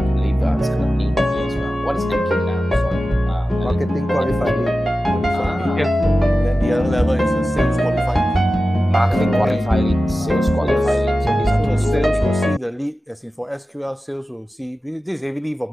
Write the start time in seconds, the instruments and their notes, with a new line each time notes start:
Already playing: nylon-string guitar C3 F#3 A#3 D#4, grand piano F#4 A#4 C5 D#5
0.00 upright bass C2
0.40 nylon-string guitar D#3 A3 C#4
0.57 upright bass B1, nylon-string guitar B2, grand piano F#4 A4 C#5
0.62 grand piano D#5
0.78 nylon-string guitar D#3 A3 C#4
1.17 upright bass B1, nylon-string guitar F3 G#3 C#4, grand piano C#5
1.34 upright bass A#1, nylon-string guitar A#2, grand piano F4 G#4 C6
1.40 grand piano C#4
1.56 upright bass A#1
1.96 nylon-string guitar F3 G#3 C#4
2.12 upright bass F2, nylon-string guitar F2, grand piano C5
2.31 nylon-string guitar F3 G#3, grand piano A#4
2.35 nylon-string guitar C#4
2.71 upright bass A#1, grand piano C#5
2.91 upright bass A#1, nylon-string guitar A#2 F3 G#3 C#4
3.11 upright bass A#1
3.50 nylon-string guitar F3 G#3 C#4
3.70 upright bass F2, nylon-string guitar F2
3.89 nylon-string guitar F3 G#3 C#4, grand piano G#5
4.09 grand piano C5 F5
4.27 upright bass A#1, nylon-string guitar F3 G#3 C#4
4.45 upright bass A#1, nylon-string guitar A#2, grand piano F4 G#4 C#5
4.49 grand piano C5 C#5
4.66 grand piano D#5
4.86 grand piano F5
5.05 upright bass F2, nylon-string guitar F3 G#3 C#4, grand piano G#5
5.24 upright bass F2, nylon-string guitar F2, grand piano F5
5.44 upright bass F2
5.64 nylon-string guitar F3 G#3 C#4
5.84 grand piano E5
6.00 upright bass F#1, nylon-string guitar F#2 E3 A#3, grand piano E4 A4 A#4
6.04 nylon-string guitar D4, grand piano D5
6.22 grand piano D5
6.60 upright bass D2, nylon-string guitar E3 A#3 D4
6.80 upright bass D2, nylon-string guitar F#2
6.98 upright bass D2
7.19 nylon-string guitar E3 A#3 D4, grand piano C5
7.54 upright bass B1, nylon-string guitar B2 F3 A#3 D#4, grand piano D#4 A#4
7.59 grand piano C#5 D#5
7.78 grand piano D#5
7.97 grand piano F5
8.15 upright bass F#2, nylon-string guitar F3 A#3 D#4, grand piano G#5
8.34 upright bass F#2, nylon-string guitar F#2, grand piano F#5
8.54 upright bass F#2
8.74 nylon-string guitar F3 A#3 D#4
8.94 grand piano F5
9.11 upright bass G#1, nylon-string guitar G#2 F#3 A3 C4, grand piano F#4 A4 C5
9.16 grand piano D#5
9.33 grand piano D#5
9.70 upright bass D#2, nylon-string guitar F#3 A3 C4
9.89 upright bass D#2, nylon-string guitar D#3
10.09 upright bass F#2
10.28 upright bass F2, nylon-string guitar F#3 A3 C4, grand piano C5
10.47 upright bass D#2
10.64 upright bass C#2, nylon-string guitar C#3, grand piano F4 G#4
10.68 nylon-string guitar A#3 F4 G#4, grand piano A#4 C#5 D#5
10.88 grand piano D#5
11.07 grand piano F5
11.25 upright bass G#1, nylon-string guitar A#3 F4 G#4, grand piano G#5
11.44 upright bass G#1, nylon-string guitar G#2, grand piano F5
11.64 upright bass G#1
11.84 nylon-string guitar A#3 F4 G#4
12.04 grand piano D#5
12.20 upright bass F#2, nylon-string guitar F#3 A#3 E4 G#4, grand piano E4 G#4 A#4
12.26 grand piano C#5
12.42 grand piano C#5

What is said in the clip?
believe that's kind of new to me as well. What is MQL? Sorry. Um, Marketing qualified MQL. lead. Qualified ah. lead. Yeah. Then the other level is a sales qualified lead. Marketing qualified lead, ah, sales uh, qualified lead. So these are so two the different sales things. will see the lead, as in for SQL, sales will see this is heavily for